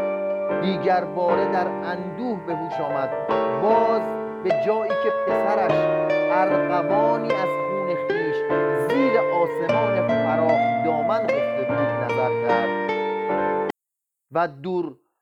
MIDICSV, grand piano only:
0, 0, Header, 1, 2, 480
1, 0, Start_track
1, 0, Key_signature, -1, "minor"
1, 0, Tempo, 800000
1, 55, Time_signature, 4, 2, 24, 8
1, 8224, End_track
2, 0, Start_track
2, 0, Title_t, "Grand piano"
2, 0, Program_c, 0, 0
2, 0, Control_c, 0, 64, 127
2, 0, Note_on_c, 0, 55, 73
2, 0, Note_on_c, 0, 62, 67
2, 0, Note_on_c, 0, 65, 68
2, 0, Note_on_c, 0, 69, 66
2, 0, Note_on_c, 0, 70, 81
2, 206, Note_off_c, 0, 55, 0
2, 208, Note_off_c, 0, 62, 0
2, 209, Note_off_c, 0, 65, 0
2, 211, Note_off_c, 0, 69, 0
2, 212, Note_off_c, 0, 70, 0
2, 293, Note_on_c, 0, 55, 70
2, 296, Note_on_c, 0, 62, 63
2, 299, Note_on_c, 0, 65, 63
2, 303, Note_on_c, 0, 69, 63
2, 305, Note_on_c, 0, 72, 78
2, 668, Note_off_c, 0, 55, 0
2, 669, Note_off_c, 0, 62, 0
2, 671, Note_off_c, 0, 65, 0
2, 673, Note_off_c, 0, 69, 0
2, 674, Note_off_c, 0, 72, 0
2, 770, Note_on_c, 0, 55, 85
2, 774, Note_on_c, 0, 62, 77
2, 777, Note_on_c, 0, 65, 81
2, 780, Note_on_c, 0, 69, 80
2, 784, Note_on_c, 0, 70, 96
2, 1498, Note_off_c, 0, 69, 0
2, 1499, Note_on_c, 0, 81, 61
2, 1500, Note_off_c, 0, 70, 0
2, 1502, Note_off_c, 0, 55, 0
2, 1502, Note_on_c, 0, 77, 54
2, 1504, Note_off_c, 0, 62, 0
2, 1506, Note_off_c, 0, 65, 0
2, 1620, Note_off_c, 0, 81, 0
2, 1622, Note_off_c, 0, 77, 0
2, 1630, Note_on_c, 0, 79, 69
2, 1634, Note_on_c, 0, 76, 60
2, 1729, Note_off_c, 0, 76, 0
2, 1732, Note_off_c, 0, 79, 0
2, 1738, Note_on_c, 0, 76, 69
2, 1742, Note_on_c, 0, 72, 57
2, 1860, Note_off_c, 0, 76, 0
2, 1862, Note_off_c, 0, 72, 0
2, 1868, Note_on_c, 0, 74, 60
2, 1873, Note_on_c, 0, 70, 52
2, 1971, Note_on_c, 0, 57, 90
2, 1973, Note_off_c, 0, 70, 0
2, 1974, Note_on_c, 0, 64, 82
2, 1978, Note_on_c, 0, 67, 81
2, 1982, Control_c, 0, 64, 0
2, 1982, Note_on_c, 0, 70, 82
2, 1984, Note_on_c, 0, 73, 98
2, 2089, Control_c, 0, 64, 127
2, 2095, Note_off_c, 0, 74, 0
2, 2160, Note_off_c, 0, 57, 0
2, 2162, Note_off_c, 0, 64, 0
2, 2163, Note_off_c, 0, 67, 0
2, 2165, Note_off_c, 0, 70, 0
2, 2166, Note_off_c, 0, 73, 0
2, 2212, Note_on_c, 0, 57, 86
2, 2216, Note_on_c, 0, 64, 77
2, 2218, Note_on_c, 0, 67, 75
2, 2222, Note_on_c, 0, 70, 73
2, 2225, Note_on_c, 0, 76, 91
2, 2943, Note_off_c, 0, 57, 0
2, 2945, Note_off_c, 0, 64, 0
2, 2946, Note_off_c, 0, 67, 0
2, 2948, Note_off_c, 0, 70, 0
2, 2949, Note_off_c, 0, 76, 0
2, 3172, Note_on_c, 0, 57, 84
2, 3177, Note_on_c, 0, 64, 72
2, 3179, Note_on_c, 0, 67, 73
2, 3183, Note_on_c, 0, 70, 72
2, 3186, Note_on_c, 0, 76, 91
2, 3414, Note_off_c, 0, 57, 0
2, 3414, Note_on_c, 0, 51, 83
2, 3416, Note_off_c, 0, 64, 0
2, 3417, Note_off_c, 0, 67, 0
2, 3417, Note_on_c, 0, 63, 75
2, 3419, Note_off_c, 0, 70, 0
2, 3420, Note_on_c, 0, 65, 80
2, 3421, Note_off_c, 0, 76, 0
2, 3424, Control_c, 0, 64, 0
2, 3425, Note_on_c, 0, 66, 73
2, 3428, Note_on_c, 0, 73, 92
2, 3529, Control_c, 0, 64, 127
2, 3807, Note_off_c, 0, 51, 0
2, 3808, Note_off_c, 0, 63, 0
2, 3809, Note_off_c, 0, 65, 0
2, 3812, Note_off_c, 0, 66, 0
2, 3813, Note_off_c, 0, 73, 0
2, 3893, Note_on_c, 0, 50, 80
2, 3896, Note_on_c, 0, 62, 68
2, 3900, Note_on_c, 0, 64, 66
2, 3903, Control_c, 0, 64, 0
2, 3903, Note_on_c, 0, 65, 68
2, 3907, Note_on_c, 0, 72, 83
2, 4011, Control_c, 0, 64, 127
2, 4081, Note_off_c, 0, 50, 0
2, 4083, Note_off_c, 0, 62, 0
2, 4084, Note_off_c, 0, 64, 0
2, 4086, Note_off_c, 0, 65, 0
2, 4088, Note_off_c, 0, 72, 0
2, 4132, Note_on_c, 0, 50, 71
2, 4136, Note_on_c, 0, 62, 64
2, 4139, Note_on_c, 0, 64, 65
2, 4143, Note_on_c, 0, 65, 62
2, 4146, Note_on_c, 0, 74, 73
2, 4863, Note_off_c, 0, 50, 0
2, 4865, Note_off_c, 0, 62, 0
2, 4867, Note_off_c, 0, 64, 0
2, 4869, Note_off_c, 0, 65, 0
2, 4870, Note_off_c, 0, 74, 0
2, 5094, Note_on_c, 0, 50, 80
2, 5098, Note_on_c, 0, 62, 75
2, 5100, Note_on_c, 0, 64, 73
2, 5104, Note_on_c, 0, 65, 72
2, 5107, Note_on_c, 0, 72, 91
2, 5647, Note_off_c, 0, 50, 0
2, 5649, Note_off_c, 0, 62, 0
2, 5649, Note_off_c, 0, 64, 0
2, 5652, Note_off_c, 0, 65, 0
2, 5653, Note_off_c, 0, 72, 0
2, 5813, Note_on_c, 0, 46, 77
2, 5816, Note_on_c, 0, 58, 72
2, 5821, Note_on_c, 0, 62, 70
2, 5822, Control_c, 0, 64, 0
2, 5824, Note_on_c, 0, 69, 69
2, 5827, Note_on_c, 0, 72, 86
2, 5940, Control_c, 0, 64, 127
2, 6001, Note_off_c, 0, 46, 0
2, 6003, Note_off_c, 0, 58, 0
2, 6005, Note_off_c, 0, 62, 0
2, 6007, Note_off_c, 0, 69, 0
2, 6008, Note_off_c, 0, 72, 0
2, 6052, Note_on_c, 0, 46, 70
2, 6057, Note_on_c, 0, 58, 62
2, 6060, Note_on_c, 0, 61, 48
2, 6062, Note_on_c, 0, 69, 66
2, 6066, Note_on_c, 0, 72, 73
2, 6099, Note_on_c, 0, 62, 67
2, 6100, Note_off_c, 0, 61, 0
2, 6783, Note_off_c, 0, 46, 0
2, 6786, Note_off_c, 0, 58, 0
2, 6788, Note_off_c, 0, 69, 0
2, 6790, Note_off_c, 0, 72, 0
2, 6807, Note_off_c, 0, 62, 0
2, 7014, Note_on_c, 0, 46, 77
2, 7017, Note_on_c, 0, 58, 74
2, 7021, Note_on_c, 0, 62, 75
2, 7024, Note_on_c, 0, 70, 73
2, 7028, Note_on_c, 0, 72, 71
2, 7064, Note_off_c, 0, 72, 0
2, 7066, Note_on_c, 0, 74, 90
2, 7487, Note_off_c, 0, 62, 0
2, 7494, Note_on_c, 0, 55, 77
2, 7495, Note_off_c, 0, 46, 0
2, 7496, Note_off_c, 0, 58, 0
2, 7496, Note_on_c, 0, 62, 73
2, 7497, Note_off_c, 0, 70, 0
2, 7499, Note_on_c, 0, 65, 70
2, 7502, Control_c, 0, 64, 0
2, 7503, Note_on_c, 0, 67, 73
2, 7506, Note_on_c, 0, 70, 91
2, 7521, Note_off_c, 0, 74, 0
2, 7601, Control_c, 0, 64, 127
2, 7886, Note_off_c, 0, 55, 0
2, 7887, Note_off_c, 0, 62, 0
2, 7889, Note_off_c, 0, 65, 0
2, 7891, Note_off_c, 0, 67, 0
2, 7892, Note_off_c, 0, 70, 0
2, 7974, Note_on_c, 0, 55, 65
2, 7977, Note_on_c, 0, 62, 65
2, 7981, Note_on_c, 0, 65, 67
2, 7985, Note_on_c, 0, 69, 65
2, 7987, Note_on_c, 0, 71, 62
2, 8023, Note_off_c, 0, 71, 0
2, 8027, Note_on_c, 0, 72, 72
2, 8224, Note_off_c, 0, 55, 0
2, 8224, Note_off_c, 0, 62, 0
2, 8224, Note_off_c, 0, 65, 0
2, 8224, Note_off_c, 0, 69, 0
2, 8224, Note_off_c, 0, 72, 0
2, 8224, End_track
0, 0, End_of_file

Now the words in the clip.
دیگر باره در اندوه به هوش آمد. باز به جایی که پسرش ارقوانی از خون خیش زیر آسمان فراخ دامن خفته بود نظر کرد و دور